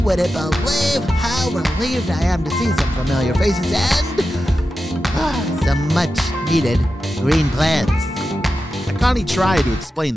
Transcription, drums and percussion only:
0.10 clap soft
0.10 closed hi-hat soft
0.24 open hi-hat medium
0.38 closed hi-hat medium
0.52 kick medium
0.52 clap loud
0.52 closed hi-hat medium
0.67 closed hi-hat soft
0.81 open hi-hat medium
0.95 closed hi-hat medium
1.08 kick loud
1.08 closed hi-hat medium
1.24 closed hi-hat soft
1.37 open hi-hat loud
1.51 closed hi-hat soft
1.65 kick loud
1.65 clap loud
1.65 closed hi-hat medium
1.94 open hi-hat medium
2.08 closed hi-hat soft
2.22 kick loud
2.22 closed hi-hat medium
2.50 open hi-hat loud
2.64 closed hi-hat medium
2.78 kick loud
2.78 clap loud
2.78 closed hi-hat medium
3.07 open hi-hat medium
3.21 closed hi-hat medium
3.35 kick loud
3.35 closed hi-hat medium
3.49 closed hi-hat soft
3.63 open hi-hat loud
3.77 closed hi-hat soft
3.91 kick loud
3.91 clap loud
3.91 closed hi-hat medium
4.20 open hi-hat medium
4.34 closed hi-hat soft
4.48 kick loud
4.48 closed hi-hat medium
4.77 open hi-hat loud
4.91 closed hi-hat medium
5.05 kick loud
5.05 clap loud
5.05 closed hi-hat medium
5.34 open hi-hat medium
5.48 closed hi-hat medium
5.62 kick loud
5.62 closed hi-hat medium
5.76 closed hi-hat soft
5.90 open hi-hat loud
6.04 closed hi-hat soft
6.18 kick loud
6.18 clap loud
6.18 closed hi-hat medium
6.47 open hi-hat medium
6.61 closed hi-hat soft
6.75 kick loud
6.75 closed hi-hat medium
7.03 open hi-hat loud
7.18 closed hi-hat medium
7.31 kick loud
7.31 clap loud
7.31 closed hi-hat medium
7.60 open hi-hat medium
7.74 closed hi-hat soft
7.88 kick loud
7.88 closed hi-hat medium
8.03 closed hi-hat soft
8.16 open hi-hat loud
8.31 closed hi-hat soft
8.44 kick loud
8.44 clap loud
8.44 closed hi-hat medium
8.73 open hi-hat medium
8.87 closed hi-hat soft
9.01 kick loud
9.01 closed hi-hat medium
9.29 open hi-hat loud
9.44 closed hi-hat soft
9.58 kick loud
9.58 clap loud
9.58 closed hi-hat medium

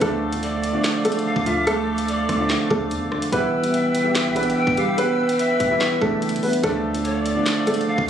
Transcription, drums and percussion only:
0.01 kick loud
0.01 closed hi-hat medium
0.33 closed hi-hat medium
0.43 closed hi-hat medium
0.64 closed hi-hat medium
0.84 snare loud
0.84 clap medium
0.84 closed hi-hat medium
1.05 closed hi-hat medium
1.12 closed hi-hat medium
1.19 closed hi-hat soft
1.36 kick loud
1.46 closed hi-hat medium
1.67 closed hi-hat medium
1.98 closed hi-hat medium
2.08 closed hi-hat medium
2.29 kick loud
2.29 cross-stick loud
2.29 closed hi-hat medium
2.50 snare loud
2.50 clap loud
2.70 kick loud
2.91 closed hi-hat medium
3.12 cross-stick loud
3.22 closed hi-hat medium
3.33 kick loud
3.33 closed hi-hat medium
3.64 closed hi-hat medium
3.74 closed hi-hat medium
3.95 closed hi-hat medium
4.15 snare loud
4.15 clap medium
4.15 closed hi-hat medium
4.36 closed hi-hat medium
4.43 closed hi-hat medium
4.50 closed hi-hat soft
4.67 kick loud
4.77 closed hi-hat medium
4.98 closed hi-hat medium
5.29 closed hi-hat medium
5.39 closed hi-hat medium
5.60 kick medium
5.60 closed hi-hat medium
5.81 snare loud
5.81 clap medium
6.02 kick loud
6.22 closed hi-hat medium
6.29 closed hi-hat medium
6.36 closed hi-hat medium
6.43 open hi-hat medium
6.53 closed hi-hat medium
6.63 kick loud
6.63 closed hi-hat medium
6.95 closed hi-hat medium
7.05 closed hi-hat medium
7.26 closed hi-hat medium
7.46 snare loud
7.46 clap loud
7.46 closed hi-hat medium
7.67 closed hi-hat medium
7.74 closed hi-hat medium
7.81 closed hi-hat soft
7.98 kick loud

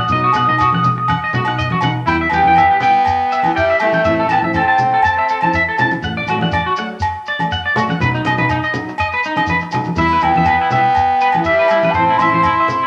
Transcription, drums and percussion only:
0.08 shekere medium
0.33 low conga medium
0.33 low agogo medium
0.33 shekere medium
0.58 low agogo medium
0.58 shekere medium
0.72 high conga medium
0.84 low conga medium
0.84 shekere medium
1.08 high conga medium
1.08 low agogo medium
1.08 shekere medium
1.33 low conga medium
1.33 shekere medium
1.45 low agogo medium
1.59 shekere medium
1.70 high conga medium
1.81 high conga medium
1.81 low conga medium
1.81 low agogo medium
1.81 shekere medium
2.07 shekere medium
2.30 low agogo medium
2.30 shekere medium
2.44 high conga medium
2.56 low agogo medium
2.56 shekere medium
2.80 low conga medium
2.80 shekere medium
3.05 low agogo medium
3.05 shekere medium
3.32 shekere medium
3.43 high conga medium
3.43 low agogo medium
3.43 shekere soft
3.57 shekere medium
3.79 low agogo medium
3.79 shekere medium
3.92 high conga medium
3.92 shekere soft
4.05 shekere medium
4.29 low agogo medium
4.29 shekere medium
4.42 high conga medium
4.54 low agogo medium
4.54 shekere medium
4.78 low conga medium
4.78 shekere medium
5.02 low agogo medium
5.02 shekere medium
5.28 shekere medium
5.41 high conga medium
5.41 low agogo medium
5.53 shekere medium
5.78 low conga medium
5.78 low agogo medium
5.78 shekere medium
5.91 high conga medium
5.91 shekere soft
6.03 shekere medium
6.27 low agogo medium
6.27 shekere medium
6.41 high conga medium
6.51 low agogo medium
6.51 shekere medium
6.76 shekere medium
7.00 low agogo medium
7.00 shekere medium
7.26 shekere medium
7.39 high conga medium
7.39 low agogo medium
7.39 shekere soft
7.52 shekere medium
7.76 low conga medium
7.76 low agogo medium
7.76 shekere medium
7.89 high conga medium
7.89 shekere soft
8.00 low conga medium
8.00 shekere medium
8.15 shekere soft
8.25 low conga medium
8.25 low agogo medium
8.25 shekere medium
8.38 high conga medium
8.38 shekere soft
8.49 low agogo medium
8.49 shekere medium
8.64 shekere soft
8.74 low conga medium
8.74 shekere medium
8.88 shekere soft
8.98 low agogo medium
8.98 shekere medium
9.12 shekere soft
9.23 shekere medium
9.36 high conga medium
9.36 low agogo medium
9.36 shekere soft
9.46 high conga medium
9.46 shekere medium
9.60 shekere soft
9.71 low conga medium
9.71 low agogo medium
9.71 shekere medium
9.84 high conga medium
9.84 shekere soft
9.96 shekere medium
10.20 low agogo medium
10.20 shekere medium
10.36 high conga medium
10.45 low agogo medium
10.45 shekere medium
10.70 low conga medium
10.70 shekere medium
10.95 low agogo medium
10.95 shekere medium
11.21 shekere medium
11.32 high conga medium
11.32 low agogo medium
11.32 shekere soft
11.45 shekere medium
11.68 low agogo medium
11.68 shekere medium
11.83 high conga medium
11.83 shekere soft
11.94 shekere medium
12.19 low agogo medium
12.19 shekere medium
12.32 high conga medium
12.43 low agogo medium
12.43 shekere medium
12.68 low conga medium
12.68 shekere medium

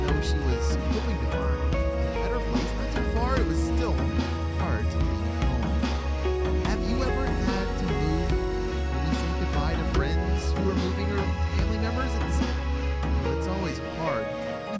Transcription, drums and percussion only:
0.08 kick medium
0.08 floor tom medium
0.70 floor tom medium
0.91 snare loud
1.32 floor tom medium
1.73 kick medium
2.55 snare loud
2.96 floor tom medium
3.16 floor tom medium
3.37 kick medium
3.37 floor tom loud
3.98 floor tom medium
4.18 snare loud
4.59 floor tom medium
5.01 kick medium
5.42 kick medium
5.63 floor tom medium
5.83 snare loud
6.45 floor tom medium
6.65 kick medium
6.65 floor tom loud
7.27 floor tom medium
7.47 snare loud
7.88 floor tom medium
8.30 kick medium
9.12 snare loud
9.53 floor tom medium
9.74 floor tom medium
9.94 kick medium
9.94 floor tom medium
10.56 floor tom medium
10.77 snare loud
11.18 floor tom medium
11.59 kick medium
12.21 floor tom medium
12.41 snare loud
13.03 floor tom medium

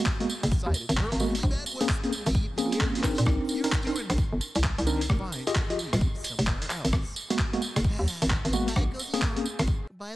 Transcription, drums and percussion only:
0.06 kick loud
0.06 clap loud
0.20 closed hi-hat soft
0.30 tambourine medium
0.43 closed hi-hat medium
0.43 tambourine medium
0.51 kick loud
0.51 tambourine soft
0.74 tambourine medium
0.89 closed hi-hat medium
0.89 tambourine medium
0.97 kick loud
0.97 clap loud
1.12 closed hi-hat soft
1.20 tambourine loud
1.35 closed hi-hat medium
1.35 tambourine medium
1.43 kick loud
1.43 tambourine soft
1.66 tambourine medium
1.80 closed hi-hat medium
1.80 tambourine medium
1.89 kick loud
1.89 clap loud
1.89 tambourine soft
2.04 closed hi-hat soft
2.12 tambourine medium
2.26 closed hi-hat medium
2.26 tambourine medium
2.35 kick loud
2.35 tambourine soft
2.58 closed hi-hat soft
2.58 tambourine medium
2.72 closed hi-hat medium
2.72 tambourine soft
2.81 kick loud
2.81 clap loud
2.95 closed hi-hat soft
3.04 kick medium
3.04 clap medium
3.04 tambourine medium
3.18 closed hi-hat medium
3.18 tambourine medium
3.25 kick loud
3.25 cross-stick medium
3.25 tambourine soft
3.49 tambourine medium
3.64 closed hi-hat medium
3.64 tambourine soft
3.72 kick loud
3.72 clap loud
3.72 tambourine soft
3.87 closed hi-hat soft
3.96 tambourine medium
4.10 cross-stick medium
4.10 closed hi-hat medium
4.10 tambourine medium
4.18 kick loud
4.18 tambourine soft
4.41 tambourine medium
4.55 closed hi-hat medium
4.55 tambourine soft
4.63 kick loud
4.63 clap loud
4.63 tambourine soft
4.78 closed hi-hat medium
4.87 tambourine medium
5.01 closed hi-hat medium
5.01 tambourine soft
5.10 kick loud
5.10 cross-stick medium
5.32 tambourine medium
5.47 closed hi-hat medium
5.47 tambourine soft
5.55 kick loud
5.55 clap loud
5.55 tambourine soft
5.70 closed hi-hat soft
5.79 tambourine medium
5.93 cross-stick medium
5.93 closed hi-hat medium
5.93 tambourine soft
6.01 kick loud
6.01 tambourine soft
6.24 closed hi-hat soft
6.24 tambourine medium
6.39 closed hi-hat medium
6.39 tambourine soft
6.47 kick loud
6.47 clap loud
6.62 closed hi-hat medium
6.70 clap medium
6.70 tambourine medium
6.85 closed hi-hat medium
6.85 tambourine medium
6.93 kick loud
6.93 cross-stick medium
6.93 tambourine soft
7.16 tambourine medium
7.30 closed hi-hat medium
7.30 tambourine soft
7.39 kick loud
7.39 clap loud
7.39 tambourine soft
7.53 closed hi-hat soft
7.62 tambourine medium
7.76 cross-stick medium
7.76 closed hi-hat medium
7.76 tambourine medium
7.84 kick loud
7.84 tambourine soft
8.08 tambourine medium
8.22 closed hi-hat medium
8.22 tambourine soft
8.30 kick loud
8.30 clap loud
8.45 closed hi-hat medium
8.53 tambourine medium
8.68 closed hi-hat medium
8.68 tambourine soft
8.76 kick loud
8.76 cross-stick medium
8.76 tambourine soft
8.99 tambourine medium
9.14 closed hi-hat medium
9.14 tambourine soft
9.22 kick loud
9.22 clap loud
9.36 closed hi-hat soft
9.46 tambourine medium
9.59 cross-stick medium
9.59 closed hi-hat medium
9.59 tambourine medium
9.67 kick loud
9.67 tambourine soft

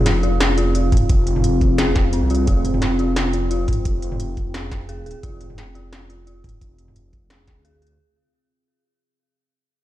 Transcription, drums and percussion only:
0.06 snare medium
0.06 closed hi-hat medium
0.23 closed hi-hat soft
0.40 snare loud
0.40 closed hi-hat medium
0.58 closed hi-hat medium
0.75 closed hi-hat medium
0.92 kick loud
0.92 closed hi-hat soft
0.92 mid tom medium
0.97 closed hi-hat medium
1.09 kick loud
1.09 closed hi-hat medium
1.27 closed hi-hat medium
1.36 mid tom medium
1.44 closed hi-hat medium
1.61 kick medium
1.61 closed hi-hat soft
1.78 snare loud
1.78 closed hi-hat medium
1.96 kick loud
1.96 snare medium
1.96 closed hi-hat medium
2.13 closed hi-hat medium
2.30 closed hi-hat soft
2.35 closed hi-hat medium
2.47 kick loud
2.47 closed hi-hat medium
2.65 closed hi-hat medium
2.65 mid tom soft
2.74 mid tom medium
2.82 snare medium
2.82 closed hi-hat medium
2.99 closed hi-hat soft
3.16 snare loud
3.16 closed hi-hat medium
3.33 closed hi-hat medium
3.51 closed hi-hat medium
3.68 kick loud
3.68 closed hi-hat soft
3.68 mid tom medium
3.73 closed hi-hat medium
3.85 kick loud
3.85 closed hi-hat medium
4.02 closed hi-hat medium
4.12 mid tom medium
4.20 closed hi-hat medium
4.37 kick medium
4.37 closed hi-hat soft
4.54 snare loud
4.54 closed hi-hat medium
4.72 kick loud
4.72 snare medium
4.72 closed hi-hat medium
4.89 closed hi-hat medium
5.06 closed hi-hat soft
5.11 closed hi-hat medium
5.23 kick loud
5.23 closed hi-hat medium
5.41 closed hi-hat medium
5.41 mid tom soft
5.50 mid tom medium
5.58 snare medium
5.58 closed hi-hat medium
5.75 closed hi-hat soft
5.93 snare loud
5.93 closed hi-hat medium
6.10 closed hi-hat medium
6.27 closed hi-hat medium
6.44 kick medium
6.44 closed hi-hat soft
6.44 mid tom medium
6.49 closed hi-hat medium
6.61 kick loud
6.61 closed hi-hat medium
6.79 closed hi-hat medium
6.88 mid tom medium
6.96 closed hi-hat medium
7.13 kick medium
7.13 closed hi-hat soft
7.30 snare loud
7.30 closed hi-hat medium
7.47 kick loud
7.47 snare medium
7.47 closed hi-hat medium
7.65 closed hi-hat medium
7.82 closed hi-hat soft
7.87 closed hi-hat medium

